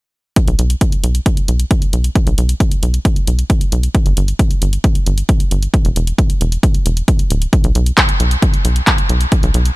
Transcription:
0.36 kick loud
0.36 closed hi-hat medium
0.48 0.56 B1 medium
0.48 closed hi-hat medium
0.59 0.76 B1 medium
0.59 closed hi-hat medium
0.70 closed hi-hat medium
0.81 kick loud
0.81 closed hi-hat medium
0.92 closed hi-hat medium
1.04 1.20 B1 medium
1.04 closed hi-hat medium
1.15 closed hi-hat medium
1.26 kick loud
1.26 closed hi-hat medium
1.37 closed hi-hat medium
1.48 1.65 B1 medium
1.48 closed hi-hat medium
1.60 closed hi-hat medium
1.71 kick loud
1.71 closed hi-hat medium
1.82 closed hi-hat medium
1.93 2.10 B1 medium
1.93 closed hi-hat medium
2.04 closed hi-hat medium
2.15 kick loud
2.15 closed hi-hat medium
2.27 2.35 B1 medium
2.27 closed hi-hat medium
2.38 2.55 B1 medium
2.38 closed hi-hat medium
2.49 closed hi-hat medium
2.60 kick loud
2.60 closed hi-hat medium
2.72 closed hi-hat medium
2.83 3.00 B1 medium
2.83 closed hi-hat medium
2.94 closed hi-hat medium
3.05 kick loud
3.05 closed hi-hat medium
3.16 closed hi-hat soft
3.27 3.44 B1 medium
3.27 closed hi-hat medium
3.39 closed hi-hat medium
3.50 kick loud
3.50 closed hi-hat medium
3.61 closed hi-hat soft
3.72 3.89 B1 medium
3.72 closed hi-hat medium
3.83 closed hi-hat soft
3.95 kick loud
3.95 closed hi-hat medium
4.06 4.14 G1 medium
4.06 closed hi-hat soft
4.17 4.34 G1 medium
4.17 closed hi-hat medium
4.28 closed hi-hat soft
4.39 kick loud
4.39 closed hi-hat medium
4.51 closed hi-hat soft
4.62 4.79 G1 medium
4.62 closed hi-hat medium
4.73 closed hi-hat medium
4.84 kick loud
4.84 closed hi-hat medium
4.95 closed hi-hat soft
5.06 5.23 G1 medium
5.06 closed hi-hat medium
5.18 closed hi-hat soft
5.29 kick loud
5.29 closed hi-hat medium
5.40 closed hi-hat soft
5.51 5.68 G1 medium
5.51 closed hi-hat medium
5.63 closed hi-hat soft
5.74 kick loud
5.74 closed hi-hat medium
5.85 5.93 E1 medium
5.85 closed hi-hat soft
5.96 6.13 E1 medium
5.96 closed hi-hat medium
6.07 closed hi-hat soft
6.18 kick loud
6.18 closed hi-hat medium
6.30 closed hi-hat soft
6.41 6.58 E1 medium
6.41 closed hi-hat medium
6.52 closed hi-hat soft
6.63 kick loud
6.63 closed hi-hat medium
6.75 closed hi-hat soft
6.86 7.03 E1 medium
6.86 closed hi-hat medium
6.97 closed hi-hat soft
7.08 kick loud
7.08 closed hi-hat medium
7.19 closed hi-hat soft
7.30 7.47 D1 medium
7.30 closed hi-hat medium
7.42 closed hi-hat soft
7.53 kick loud
7.53 closed hi-hat medium
7.64 7.72 B1 medium
7.64 closed hi-hat soft
7.75 7.92 B1 medium
7.75 closed hi-hat medium
7.86 closed hi-hat soft
7.98 kick loud
7.98 clap loud
7.98 closed hi-hat medium
8.09 closed hi-hat soft
8.20 8.37 B1 medium
8.20 closed hi-hat medium
8.31 closed hi-hat soft
8.42 kick loud
8.42 closed hi-hat medium
8.54 closed hi-hat medium
8.65 8.82 B1 medium
8.65 closed hi-hat medium
8.76 closed hi-hat soft
8.87 kick loud
8.87 clap loud
8.87 closed hi-hat medium
8.98 closed hi-hat soft
9.09 9.26 B1 medium
9.09 closed hi-hat medium
9.21 closed hi-hat soft
9.32 kick loud
9.32 closed hi-hat medium
9.43 9.52 B1 medium
9.43 closed hi-hat soft
9.54 9.71 B1 medium
9.54 closed hi-hat medium
9.65 closed hi-hat soft

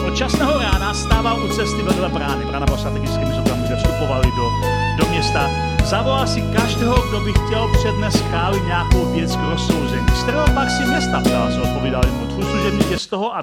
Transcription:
0.00 0.69 C#2 loud
0.00 2.64 C#3 medium
0.00 2.64 G#3 medium
0.00 8.86 B3 medium
0.00 0.32 C#4 medium
0.00 2.64 D#4 medium
0.00 2.64 E4 medium
0.00 0.71 G#4 medium
0.00 0.34 C#5 medium
0.26 0.33 D6 medium
0.33 1.09 C#4 medium
0.33 1.12 D#6 loud
0.33 snare loud
0.33 hi-hat pedal medium
0.33 open hi-hat medium
0.33 tambourine medium
0.72 1.09 C#2 medium
0.72 1.48 G#4 medium
0.72 kick medium
0.72 hi-hat pedal medium
0.72 open hi-hat medium
1.11 2.63 C#2 loud
1.11 1.87 C#4 medium
1.11 1.89 C#6 loud
1.11 kick medium
1.11 hi-hat pedal medium
1.11 open hi-hat medium
1.50 2.27 G#4 medium
1.50 hi-hat pedal medium
1.50 open hi-hat medium
1.89 2.65 C#4 medium
1.89 2.83 G#5 medium
1.89 snare loud
1.89 hi-hat pedal medium
1.89 open hi-hat medium
1.89 tambourine medium
2.28 2.66 G#4 medium
2.28 hi-hat pedal medium
2.28 open hi-hat medium
2.67 3.80 G#1 loud
2.67 5.75 G#3 medium
2.67 8.87 G#3 medium
2.67 12.98 E4 medium
2.67 kick loud
2.67 hi-hat pedal medium
2.67 open hi-hat medium
3.06 4.58 E4 medium
3.06 3.44 E5 medium
3.06 hi-hat pedal medium
3.06 open hi-hat medium
3.26 open hi-hat soft
3.46 4.26 E5 medium
3.46 snare loud
3.46 hi-hat pedal medium
3.46 open hi-hat medium
3.46 tambourine medium
3.65 hi-hat pedal medium
3.84 4.21 G#1 loud
3.84 4.61 B4 medium
3.84 kick medium
3.84 hi-hat pedal medium
3.84 open hi-hat medium
4.23 4.97 G#1 loud
4.23 4.63 B5 loud
4.23 kick loud
4.23 hi-hat pedal medium
4.23 open hi-hat medium
4.62 5.39 B4 medium
4.62 4.99 A5 loud
4.62 hi-hat pedal medium
4.62 open hi-hat medium
5.01 5.38 G#1 medium
5.01 6.53 G#4 medium
5.01 5.82 G#5 loud
5.01 snare loud
5.01 hi-hat pedal medium
5.01 open hi-hat medium
5.01 tambourine medium
5.40 5.77 D#2 medium
5.40 6.92 B4 medium
5.40 hi-hat pedal medium
5.40 open hi-hat medium
5.79 6.92 G#1 loud
5.79 8.87 G#3 medium
5.79 6.58 E5 medium
5.79 kick loud
5.79 hi-hat pedal medium
5.79 open hi-hat medium
6.18 7.70 E4 medium
6.18 hi-hat pedal medium
6.18 open hi-hat medium
6.38 open hi-hat soft
6.57 7.33 G#4 medium
6.57 6.93 D#6 loud
6.57 snare loud
6.57 hi-hat pedal medium
6.57 open hi-hat medium
6.57 tambourine medium
6.77 hi-hat pedal medium
6.96 7.33 G#1 medium
6.96 7.72 B4 medium
6.96 7.35 C#6 loud
6.96 kick medium
6.96 hi-hat pedal medium
6.96 open hi-hat medium
7.35 8.87 G#1 loud
7.35 8.12 G#4 medium
7.35 8.13 B5 loud
7.35 kick medium
7.35 hi-hat pedal medium
7.35 open hi-hat medium
7.74 8.50 B4 medium
7.74 kick medium
7.74 hi-hat pedal medium
7.74 open hi-hat medium
8.12 8.89 G#4 medium
8.12 8.49 G#5 medium
8.12 snare loud
8.12 hi-hat pedal medium
8.12 open hi-hat medium
8.12 tambourine medium
8.52 8.90 B4 medium
8.52 9.11 B5 medium
8.52 hi-hat pedal medium
8.52 open hi-hat medium
8.90 10.04 B1 loud
8.90 11.99 F#3 medium
8.90 11.99 B3 medium
8.90 9.67 B3 medium
8.90 kick loud
8.90 hi-hat pedal medium
8.90 open hi-hat medium
9.30 10.06 F#4 medium
9.30 9.68 B4 medium
9.30 hi-hat pedal medium
9.30 open hi-hat medium
9.68 10.45 B3 medium
9.68 10.50 B4 medium
9.68 snare loud
9.68 hi-hat pedal medium
9.68 open hi-hat medium
9.68 tambourine medium
9.88 open hi-hat medium
10.08 10.44 B1 medium
10.08 10.84 F#4 medium
10.08 kick medium
10.08 hi-hat pedal medium
10.08 open hi-hat medium
10.28 hi-hat pedal medium
10.46 11.60 B1 loud
10.46 11.23 B3 medium
10.46 11.25 F#5 loud
10.46 kick loud
10.46 hi-hat pedal medium
10.46 open hi-hat medium
10.85 11.62 F#4 medium
10.85 hi-hat pedal medium
10.85 open hi-hat medium
11.24 12.00 B3 medium
11.24 12.00 D#5 medium
11.24 snare loud
11.24 hi-hat pedal medium
11.24 open hi-hat medium
11.24 tambourine medium
11.63 12.00 B1 loud
11.63 12.01 F#4 medium
11.63 hi-hat pedal medium
11.63 open hi-hat medium
12.02 12.98 C#2 loud
12.02 12.98 C#3 medium
12.02 12.98 G#3 medium
12.02 12.98 B3 medium
12.02 12.80 C#4 medium
12.02 12.98 C#4 medium
12.02 kick loud
12.02 hi-hat pedal medium
12.02 open hi-hat medium
12.41 12.98 G#4 medium
12.41 12.80 C#5 medium
12.41 hi-hat pedal medium
12.41 open hi-hat medium
12.61 open hi-hat soft
12.80 12.98 C#4 medium
12.80 12.98 C#5 medium
12.80 snare loud
12.80 hi-hat pedal medium
12.80 open hi-hat medium
12.80 tambourine medium

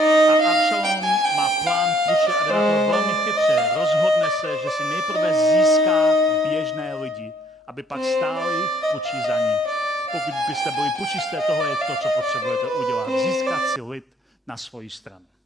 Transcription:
0.00 0.38 D#4 medium
0.00 0.41 D#5 loud
0.41 0.83 F5 medium
0.84 0.92 G5 loud
1.04 1.25 G#5 medium
1.24 1.67 G5 loud
1.67 2.09 F5 medium
2.08 2.30 D#5 medium
2.29 2.51 D5 medium
2.50 2.91 G#3 medium
2.50 2.94 C5 medium
2.93 3.37 D5 medium
3.37 3.59 D#5 medium
3.57 3.80 F5 medium
3.78 4.23 D#5 medium
4.23 4.46 D5 medium
4.46 4.69 C5 medium
4.67 5.16 D5 medium
5.15 6.55 D#4 medium
5.15 7.04 D#5 medium
7.94 8.36 C4 medium
7.94 8.36 C5 medium
8.39 8.81 D5 medium
8.83 8.91 D#5 medium
9.05 9.26 F5 medium
9.24 9.68 D#5 medium
9.68 10.11 D5 medium
10.10 10.32 F5 medium
10.34 10.54 G#5 medium
10.55 10.75 G5 medium
10.76 10.96 G#5 medium
10.98 11.18 G5 medium
11.18 11.39 F5 medium
11.40 11.60 D#5 medium
11.60 11.81 D5 medium
11.81 12.02 F5 medium
12.03 12.23 D#5 medium
12.23 12.44 D5 medium
12.44 12.65 C5 medium
12.67 13.06 B4 medium
13.07 13.45 C4 medium
13.07 13.47 C5 medium
13.47 13.76 D5 medium

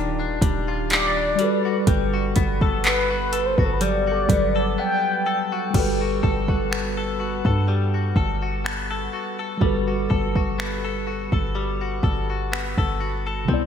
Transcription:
0.00 0.39 D#1 loud
0.00 1.33 D#3 medium
0.00 1.49 D#3 medium
0.00 0.42 G3 medium
0.00 0.19 D4 medium
0.00 1.34 D4 medium
0.00 0.67 F4 medium
0.00 1.36 F4 medium
0.00 1.37 G4 medium
0.19 1.16 D4 medium
0.42 1.35 D#1 loud
0.42 0.90 G3 medium
0.42 kick loud
0.42 closed hi-hat medium
0.68 1.49 F4 medium
0.90 1.38 G3 medium
0.90 1.84 D5 loud
0.90 clap loud
0.90 closed hi-hat medium
1.17 2.35 D4 medium
1.35 4.23 G3 medium
1.35 1.87 G3 medium
1.35 4.25 F#4 medium
1.35 closed hi-hat medium
1.41 4.26 A4 medium
1.41 4.28 B4 medium
1.65 2.13 F#4 medium
1.87 2.34 G1 loud
1.87 3.81 G3 medium
1.87 kick loud
1.87 closed hi-hat medium
2.14 3.10 F#4 medium
2.36 3.55 G1 loud
2.36 2.84 B3 medium
2.36 kick medium
2.36 closed hi-hat medium
2.61 3.32 A4 medium
2.61 kick medium
2.84 4.29 B3 medium
2.84 3.47 B4 medium
2.84 clap loud
2.84 closed hi-hat medium
3.10 3.59 F#4 medium
3.33 4.55 A4 medium
3.33 closed hi-hat medium
3.46 3.58 C5 medium
3.56 4.26 G1 loud
3.56 4.07 F#4 medium
3.56 3.66 B4 medium
3.56 kick medium
3.65 3.75 A4 medium
3.73 3.83 B4 medium
3.81 5.47 F#3 medium
3.81 5.74 G3 medium
3.81 4.78 D5 loud
3.81 closed hi-hat medium
4.07 5.52 F#4 medium
4.12 5.72 A4 medium
4.28 4.77 G1 loud
4.28 5.74 F#3 soft
4.28 5.69 G3 soft
4.28 4.78 B3 medium
4.28 5.75 A4 soft
4.28 kick loud
4.28 closed hi-hat medium
4.32 5.76 B4 medium
4.56 5.26 A4 medium
4.78 6.26 B3 medium
4.78 5.49 G5 loud
5.26 6.23 A4 medium
5.52 6.01 F#4 medium
5.71 6.21 G1 loud
5.71 9.56 G3 medium
5.71 9.57 F#4 medium
5.71 kick loud
5.71 crash medium
5.75 7.68 G3 medium
5.75 9.58 A4 medium
5.79 9.60 B4 medium
6.01 6.48 F#4 medium
6.23 7.42 G1 loud
6.23 6.96 A4 medium
6.23 kick medium
6.48 7.18 F#4 medium
6.48 kick medium
6.71 8.64 B3 medium
6.71 finger snap loud
6.97 7.45 A4 medium
7.20 7.93 F#4 medium
7.45 8.13 G2 medium
7.45 8.15 A4 medium
7.45 kick medium
7.68 9.61 G3 medium
7.94 8.41 F#4 medium
8.16 9.09 G1 loud
8.16 8.89 A4 medium
8.16 kick medium
8.42 9.12 F#4 medium
8.65 10.58 B3 medium
8.65 finger snap loud
8.91 9.38 A4 medium
9.13 9.87 F#4 medium
9.39 10.09 A4 medium
9.58 10.08 G1 loud
9.58 13.43 G3 medium
9.58 11.55 G3 medium
9.58 13.44 F#4 medium
9.58 kick loud
9.63 13.45 A4 medium
9.63 13.47 B4 medium
9.88 10.35 F#4 medium
10.10 11.29 G1 loud
10.10 10.83 A4 medium
10.10 kick medium
10.36 11.06 F#4 medium
10.36 kick medium
10.58 12.52 B3 medium
10.58 finger snap loud
10.85 11.32 A4 medium
11.07 11.80 F#4 medium
11.32 12.00 G1 loud
11.32 12.03 A4 medium
11.32 kick medium
11.55 13.48 G3 medium
11.81 12.29 F#4 medium
12.03 12.75 G1 loud
12.03 12.77 A4 medium
12.03 kick medium
12.30 12.99 F#4 medium
12.52 13.66 B3 medium
12.52 finger snap loud
12.78 13.46 G1 medium
12.78 13.26 A4 medium
12.78 kick medium
13.00 13.59 F#4 medium
13.27 13.59 A4 medium
13.45 13.66 C2 loud
13.45 13.66 C3 medium
13.45 13.66 B3 medium
13.45 13.66 C4 medium
13.45 kick loud
13.51 13.66 E4 medium
13.51 13.66 D5 medium

